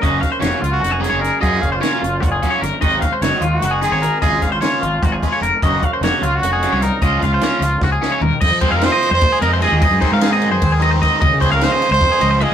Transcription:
<<
  \new Staff \with { instrumentName = "Clean electric guitar" } { \time 7/8 \key des \major \tempo 4 = 150 ees''8 f''16 c''16 des''8 f'8 ges'16 aes'8 des''16 bes'8 | ees''8 f''16 c''16 des''8 f'8 ges'16 aes'8 des''16 bes'8 | ees''8 f''16 c''16 des''8 f'8 ges'16 aes'8 des''16 bes'8 | ees''8 f''16 c''16 des''8 f'8 ges'16 aes'8 des''16 bes'8 |
ees''8 f''16 c''16 des''8 f'8 ges'16 aes'8 des''16 bes'8 | ees''8 f''16 c''16 des''8 f'8 ges'16 aes'8 des''16 bes'8 | ees''8 c''16 f''8 ees''8 c''8 aes'16 ees''16 c''16 ees''8 | ees''8 c''16 f''8 ees''8 c''8 aes'16 ees''16 c''16 ees''8 |
ees''8 c''16 f''8 ees''8 c''8 aes'16 ees''16 c''16 ees''8 | }
  \new Staff \with { instrumentName = "Trumpet" } { \time 7/8 \key des \major r4. f'16 ges'8. aes'4 | aes'8. f'16 f'2 r8 | r4. f'16 ges'8. aes'4 | aes'8. f'16 f'2 r8 |
r4. f'16 ges'4~ ges'16 ees'8 | f'2~ f'8 r4 | r8 aes'16 bes'16 c''8. c''8. bes'8 aes'8~ | aes'8. bes'16 aes'2 r8 |
r8 aes'16 bes'16 c''8. c''4~ c''16 aes'8 | }
  \new Staff \with { instrumentName = "Clean electric guitar" } { \time 7/8 \key des \major << { <ges bes des' ges'>8 des'8 ges'2~ ges'8 | f'8 des'8 des'2~ des'8 | ges'8 des'8 ges'2~ ges'8 | f'8 des'8 des'2~ des'8 |
<ges bes des' ges'>8 des'8 ges'2~ ges'8 | des'8 des'8 des'2~ des'8 | r8 aes8 c'16 ees'8. aes4 ees'8 | r8 c'8 ees'4 c'4 c'16 ees'16 |
r8 c'8 ees'4 c'4 c'16 r16 | } \\ { ges,4. ges4 des4 | ges,4. ges4 f,8 ges,8 | aes,4. ees4 aes,4 | aes,4. f4 aes,4 |
ges,4. ges4 des4 | des4. f8 c8 des8 ees8 | f,4. f4. c8 | aes,4. ees4. aes,8 |
des4. f4. aes,8 | } >> }
  \new Staff \with { instrumentName = "Overdriven electric guitar" } { \clef bass \time 7/8 \key des \major <des ges bes des'>8 r8 <des ges bes des'>8 r4 <des ges bes des'>8 r8 | <des ges bes des'>8 r8 <des ges bes des'>8 r4 <des ges bes des'>8 r8 | <ees ges c' ees'>8 r8 <ees ges c' ees'>8 r4 <ees ges c' ees'>8 r8 | <des aes des' f'>8 r8 <des aes des' f'>8 r4 <des aes des' f'>8 r8 |
<des ges bes des'>8 r8 <des ges bes des'>8 r4 <des ges bes des'>8 r8 | <des f aes des'>8 r8 <des f aes des'>8 r4 <des f aes des'>8 r8 | r8 <c f aes c'>8 <c f aes c'>8 r4 <c f aes c'>8 <c f aes c'>8 | r8 <ees ges c' ees'>8 <ees ges c' ees'>8 r4 <ees ges c' ees'>8 <ees ges c' ees'>8 |
r8 <des f aes des'>8 <des f aes des'>8 r4 <des f aes des'>8 <des f aes des'>8 | }
  \new Staff \with { instrumentName = "Fingered electric bass" } { \clef bass \time 7/8 \key des \major ges,,8 r8 f,,16 r16 des,8 f,,8. ges,,8 r16 | ges,8 ges,,8 r8 ges,,8 ges,,8 r8 g,,16 r16 | aes,,8 r8 ges,,16 r16 ees,8 ges,,8. aes,,8 r16 | aes,,8 aes,,8 r8 aes,,8 aes,,8 r8 f,,16 r16 |
ges,,8 r8 f,,16 r16 des,8 f,,8. c,8 r16 | des,8 des,8 r8 des,8 des,8 r8 ees,16 r16 | f,16 f8 f,8 r8 f,16 bes,16 r16 f,8. ees,16 | aes,16 ges,16 r16 aes,4 ges,16 ees,4. |
des,16 des8 des,8 r8 des,16 f,16 r16 des,8. r16 | }
  \new DrumStaff \with { instrumentName = "Drums" } \drummode { \time 7/8 <hh bd>8 <hh bd sn>8 <hh sn>8 hh8 <hh sn>8 <hh sn>8 <hh sn>8 | <hh bd>8 <hh bd>8 <hh sn>8 hh8 <hh bd>8 <hh bd>8 <hh sn>8 | <hh bd>8 <hh bd sn>8 <hh sn>8 hh8 hh8 hh8 hh8 | <hh bd>8 <hh bd sn>8 <hh sn>8 hh8 <hh bd sn>8 <hh bd>8 hh8 |
<hh bd>8 <hh bd>8 <hh sn>8 hh8 hh8 hh8 <hh sn>8 | <hh bd>8 <hh bd sn>8 <hh sn>8 <hh sn>8 <bd sn>8 sn8 tomfh8 | <cymc bd>8 <bd cymr>8 <cymr sn>8 cymr8 <bd cymr>8 cymr8 <cymr sn>8 | <bd cymr>8 <bd cymr sn>8 <cymr sn>8 cymr8 <bd cymr>8 cymr8 <bd cymr sn>8 |
<bd cymr>8 <bd cymr>8 <cymr sn>8 <cymr sn>8 <bd cymr sn>8 cymr8 cymr8 | }
>>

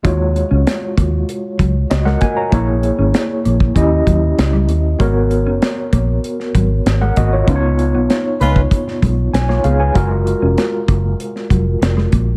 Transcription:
<<
  \new Staff \with { instrumentName = "Tine electric piano" } { \time 4/4 \key ees \minor \tempo 4 = 97 << { r2. <ges' ees''>16 <bes' ges''>16 aes''16 <des'' bes''>16~ | <des'' bes''>16 r2. r8. | r2. r16 <bes' ges''>16 <ges' ees''>16 <f' des''>16~ | <f' des''>16 r2 r8. aes''16 <f' des''>16 <aes' f''>16 <ces'' aes''>16~ |
<ces'' aes''>16 r2. r8. | } \\ { <aes f' ges' des''>1 | <bes fes' aes' des''>2 <des' fes' g' ees''>2 | <ces' ges' bes' des''>1 | <ces' ees' f' ces'' des''>1 |
<aes f' ges' bes'>1 | } >> }
  \new Staff \with { instrumentName = "Horn section" } { \time 4/4 \key ees \minor r1 | r1 | r1 | r4. <aes f' ces''>8 r2 |
r1 | }
  \new Staff \with { instrumentName = "Clean electric guitar" } { \time 4/4 \key ees \minor ees'16 r8 des'16 r8 bes16 r8. ges16 r8 aes16 bes16 r16 | bes16 r8 des'16 r8 bes16 r8. ges16 r8 g16 bes16 r16 | aes16 r8 des'16 r8 bes16 r8. ges16 r8 aes16 bes16 r16 | des'16 r8 ces'16 r8 bes16 r8. aes16 r8 bes16 ces'16 r16 |
ges'16 r8 des'16 r8 bes16 r8. ges16 r8 aes16 bes16 r16 | }
  \new Staff \with { instrumentName = "Fingered electric bass" } { \clef bass \time 4/4 \key ees \minor ees,8. des,16 r8 ees,8 r8 des,8 des,8 r8 | bes,,8. aes,,16 r8 bes,,8 ees,8 ees,8 des,8 ees,8 | aes,,8. ges,,16 r8 bes,,8 r8 aes,,8 aes,,8 aes,,8 | des,8. ces,16 r8 des,8 r8 ces,8 ces,8 des,8 |
ges,,8. f,,16 r8 ges,,8 r8 f,,8 f,,8 bes,,8 | }
  \new DrumStaff \with { instrumentName = "Drums" } \drummode { \time 4/4 <hh bd>8 hh8 <hh sn>8 <hh bd>8 hh8 <hh bd>8 <hh sn>16 sn16 <hh bd>8 | <hh bd>8 hh8 <hh sn>8 hh16 bd16 <hh bd>8 <hh bd>8 <hh sn>8 hh8 | <hh bd>8 hh8 <hh sn>8 <hh bd>8 hh16 sn16 <hh bd>8 <hh sn>8 <hh bd>8 | <hh bd>8 hh8 <hh sn>8 hh16 bd16 <hh bd>16 sn16 <hh bd>8 <hh sn>16 sn16 hh8 |
<hh bd>8 hh8 <hh sn>8 <hh bd>8 hh16 sn16 <hh bd>8 <hh sn>16 sn16 <hh bd>8 | }
>>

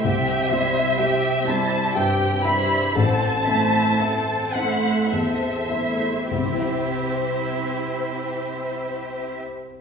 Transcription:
<<
  \new Staff \with { instrumentName = "Violin section" } { \time 3/4 \key c \major \tempo 4 = 54 e''4. a''8 g''8 b''8 | a''4. fis''8 e''4 | c''2. | }
  \new Staff \with { instrumentName = "Violin section" } { \time 3/4 \key c \major <g' g''>8 <c'' e''>8 <g' g''>8 <c'' e''>8 <g' g''>8 <c'' e''>8 | <a' c''>8 <c'' e''>8 <a' c''>8 <c'' e''>8 <a' c''>8 <c'' e''>8 | <g' e''>2. | }
  \new Staff \with { instrumentName = "Harp" } { \time 3/4 \key c \major << { <c c' c'' e''>8 c'8 e''8 c''8 e''8 c'8 | a,8 c'8 e''8 c''8 e''8 c'8~ | c'2. | } \\ { r2. | r2. | <c c' e' e''>2. | } >> }
  \new Staff \with { instrumentName = "Felt piano" } { \time 3/4 \key c \major c,8 c'8 e''8 c'8 g,8 e''8 | a,,8 c'8 e''8 c'8 e,8 e''8 | <c, c c' e' e''>2. | }
  \new Staff \with { instrumentName = "Viola section" } { \time 3/4 \key c \major <c' g'>8 <g e'>8 <c' g'>8 <g e'>8 <c' g'>8 <g e'>8 | c'8 <a e'>8 c'8 <a e'>8 c'8 <a e'>8 | <c' e'>2. | }
>>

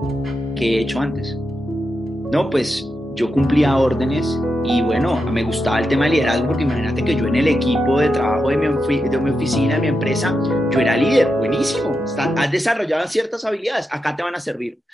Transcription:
<<
  \new Staff \with { instrumentName = "Grand piano" } { \time 6/8 \key e \major \tempo 4. = 39 r2 cis''8. r16 | r4 r16 fis''16 r4 r16 dis''16 | r4 r16 fis''8 r4 r16 | r4 r16 e''8 r4 r16 | }
  \new Staff \with { instrumentName = "Grand piano" } { \clef bass \time 6/8 \key e \major cis,8 gis8 gis,8 e'8. r16 gis8 | e,16 b,16 gis16 e'16 b'8 e,16 b,16 a16 cis'16 b'8 | e,16 b,16 gis16 cis'16 b'8 gis'16 cis''16 gis'16 b'16 gis16 b,16 | a,16 e16 gis16 cis'16 b'8 gis'16 cis''16 gis'16 b'16 gis16 e16 | }
>>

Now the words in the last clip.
que he hecho antes. No, pues yo cumplía órdenes Y bueno, me gustaba el tema de liderazgo porque imagínate que yo en el equipo de trabajo de mi, de mi oficina, de mi empresa, yo era líder, buenísimo, has desarrollado ciertas habilidades, acá te van a servir.